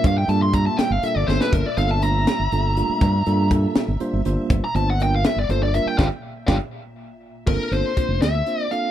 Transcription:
<<
  \new Staff \with { instrumentName = "Lead electric guitar" } { \time 6/8 \key g \dorian \tempo 4. = 81 f''16 g''16 a''16 c'''16 bes''16 a''16 g''16 f''16 e''16 d''16 c''16 b'16 | bes'16 d''16 f''16 a''16 bes''2~ | bes''4 r2 | r16 bes''16 a''16 fis''16 g''16 f''16 e''16 d''16 c''16 d''16 e''16 g''16 |
<d'' f'' g''>8 r8 <d'' f'' g''>8 r4. | bes'8 c''4 e''4 f''8 | }
  \new Staff \with { instrumentName = "Tine electric piano" } { \time 6/8 \key g \dorian <g bes d' f' bes'>8 <g bes d' f' a'>8 <g bes d' f' g'>4 <g bes d' f' a'>8 <g bes d' f' a'>8~ | <g bes d' f' a'>8 <g bes d' f' a'>8 <g a bes d' f'>4 <g bes d' f' a'>8 <g a bes d' f'>8~ | <g a bes d' f'>8 <g bes d' f' a'>8 <g bes d' f' a'>4 <g bes d' f' c''>8 <g bes d' f' c''>8~ | <g bes d' f' c''>8 <g bes d' f' c''>8 <g bes d' f' bes'>4 <g bes d' f' a'>8 <g bes d' f' bes'>8 |
<d' f' g'>8 r8 <d' f' g'>8 r4. | <bes c' d' f' a'>8 <bes c' d' f' a'>8 <bes c' d' f' c''>4 <bes c' d' f' c''>8 <bes c' d' f' a'>8 | }
  \new Staff \with { instrumentName = "String machine" } { \time 6/8 \key g \dorian <bes, e''>2.~ | <bes, e''>2.~ | <bes, e''>2.~ | <bes, e''>2.~ |
<bes, e''>2. | r2. | }
  \new Staff \with { instrumentName = "Fingered electric bass" } { \clef bass \time 6/8 \key g \dorian g,8 g,4 r16 g,,16 r16 g,,16 g,,16 r16 | g,,16 r16 g,,4~ g,,16 g,,16 g,,8. r16 | g,8 g,4 r16 g,,16 r16 g,,16 g,,16 r16 | g,,16 r16 g,,4~ g,,16 g,,16 g,,8. r16 |
g,,16 r8. g,,16 r4. r16 | g,,16 r16 g,,16 r8 f,,16 d,8 r4 | }
  \new DrumStaff \with { instrumentName = "Drums" } \drummode { \time 6/8 <hh bd>8 hh8 <hh bd>8 <hh sn>8 hh8 sn16 sn16 | <hh bd>8 hh8 hh8 <hh sn>8 hh8 hh8 | <hh bd>8 hh8 <hh bd>8 <hh sn>8 hh8 hh8 | <hh bd>8 hh8 hh8 <hh sn>8 hh8 hh8 |
<bd sn>4 <bd sn>8 r4. | <cymc bd>8 hh8 <hh bd>8 <hh sn>8 hh8 hh8 | }
>>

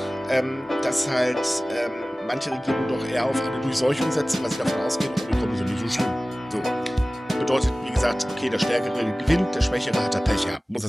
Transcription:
<<
  \new Staff \with { instrumentName = "Upright piano" } { \time 4/4 \key g \major \tempo 4 = 91 << { r2. b'16 d''16 e''16 g''16~ | g''16 r2. r8. | r1 | r1 | } \\ { <d' e' g' b'>4 <d' e' g' b'>4 <d' e' g' b'>4 r4 | <c' e' a' c''>4 <c' e' a' c''>4 <c' e' a' b'>4 <c' e' a' d''>4 | <b dis' fis' b'>4 <b dis' fis' b'>4 <b dis' fis' b'>4 <b dis' fis' a'>4 | <b d' g' b'>4 <b d' g' d''>4 <b d' g' b'>4 <b d' g' b'>8 <d' e' g' b'>8 | } >> }
  \new Staff \with { instrumentName = "Upright piano" } { \clef bass \time 4/4 \key g \major <g,, g,>2.~ <g,, g,>8 r8 | <a,, a,>1 | <b,, b,>1 | <g,, g,>2.~ <g,, g,>8 <g,, g,>8 | }
  \new DrumStaff \with { instrumentName = "Drums" } \drummode { \time 4/4 r4 r4 r4 r4 | r4 r4 sn8 sn16 sn16 sn8 sn16 sn16 | <hh bd>8 <hh sn>8 <hh sn>8 hh8 hh8 <hh bd>16 hh16 <hh sn>8 <hho bd>8 | <hh bd>8 <hh sn>8 <hh sn>16 hh16 hh8 <hh bd>8 <hh bd>16 hh16 <hh sn>8 <hho bd>8 | }
>>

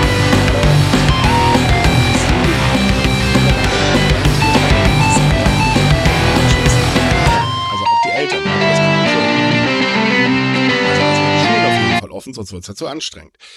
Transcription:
<<
  \new Staff \with { instrumentName = "Overdriven electric guitar" } { \time 4/4 \key g \major \tempo 4 = 200 b'2 r4. c'''8 | bes''4 g''8 f''8 g''4 r4 | r4 g''8 c''8 g''8 c''8 g''8 c''8 | g''8 d''8 b'8 r4 a''8 g''8 e''8 |
g''8 a''8 g''8 e''8 g''8 a''8 g''8 e''8 | g''8 b'2 r8 e''8 f''8 | ais''8 bis''4. ais''8 eis''8 <fis' fis''>8 <g' g''>8~ | <g' g''>8 <e' e''>4. <d' d''>4. <d' d''>8 |
<c' c''>8 <c' c''>8 <a a'>8 <b b'>8 <c' c''>4 <c' c''>8 <b b'>8~ | <b b'>8 <d' d''>4. <f' f''>4 <g' g''>8 <f' f''>8 | }
  \new Staff \with { instrumentName = "Distorted electric guitar" } { \clef bass \time 4/4 \key g \major <g, d g>2.~ <g, d g>8 <e, b, e>8~ | <e, b, e>2.~ <e, b, e>8 r8 | <c g c'>1 | <g, d g>1 |
<g, d g>2.~ <g, d g>8 <e, b, e>8~ | <e, b, e>2.~ <e, b, e>8 r8 | r1 | r1 |
r1 | r1 | }
  \new Staff \with { instrumentName = "Distorted electric guitar" } { \clef bass \time 4/4 \key g \major <g, d>8 r8 <g, d>8 r8 <g, d>8 r8 <g, d>8 r8 | <e, b, e>4 <e, b,>8 r8 <e, b,>8 r8 <e, b, e>4 | <c g c'>4 <c g>8 r8 <c g>8 r8 <c g>8 r8 | <g, d g>4 <g, d>8 r8 <g, d>8 r8 <g, d g>4 |
<g, d>8 r8 <g, d>8 r8 <g, d>8 r8 <g, d>8 r8 | <e, b, e>4 <e, b,>8 r8 <e, b,>8 r8 <e, b, e>4 | r1 | <g, d g>2 <bes, f bes>2 |
<c g c'>2.~ <c g c'>8 <c g c'>8 | <g, d g>2 <bes, f bes>2 | }
  \new Staff \with { instrumentName = "Overdriven electric guitar" } { \clef bass \time 4/4 \key g \major <g, d>8 r8 <g, d>8 r8 <g, d>8 r8 <g, d>8 r8 | <e, b, e>4 <e, b,>8 r8 <e, b,>8 r8 <e, b, e>4 | <c g c'>4 <c g>8 r8 <c g>8 r8 <c g>8 r8 | <g, d g>4 <g, d>8 r8 <g, d>8 r8 <g, d g>4 |
<g, d>8 r8 <g, d>8 r8 <g, d>8 r8 <g, d>8 r8 | <e, b, e>4 <e, b,>8 r8 <e, b,>8 r8 <e, b, e>4 | r1 | r1 |
r1 | r1 | }
  \new Staff \with { instrumentName = "Picked electric bass" } { \clef bass \time 4/4 \key g \major g,,8 g,,8 g,,8 g,,8 g,,8 g,,8 g,,8 e,,8 | e,,8 e,,8 e,,8 e,,8 e,,8 e,,8 e,,8 e,,8 | c,8 c,8 c,8 c,8 c,8 c,8 c,8 fis,,8 | g,,8 g,,8 g,,8 g,,8 g,,8 g,,8 g,,8 g,,8 |
g,,8 g,,8 g,,8 g,,8 g,,8 g,,8 g,,8 e,,8 | e,,8 e,,8 e,,8 e,,8 e,,8 e,,8 e,,8 c,8 | r1 | r1 |
r1 | r1 | }
  \new DrumStaff \with { instrumentName = "Drums" } \drummode { \time 4/4 <hho bd>4 <hho sn>8 bd8 <hho bd>4 <hho sn>8 bd8 | <hho bd>4 <hho sn>8 bd8 <hho bd>4 <hho sn>8 bd8 | <hho bd>4 <hho sn>8 bd8 <hho bd>4 <hho sn>8 bd8 | <cymc bd>4 <hho sn>8 bd8 <hho bd>4 <hho sn>8 bd8 |
<hho bd>4 <hho sn>8 bd8 <hho bd>4 <hho sn>8 bd8 | <hho bd>4 <hho sn>8 bd8 <hho bd>4 <hho sn>8 bd8 | <cymc bd>4 r4 r4 r4 | r4 r4 r4 r4 |
r4 r4 r4 r4 | r4 r4 r4 r4 | }
>>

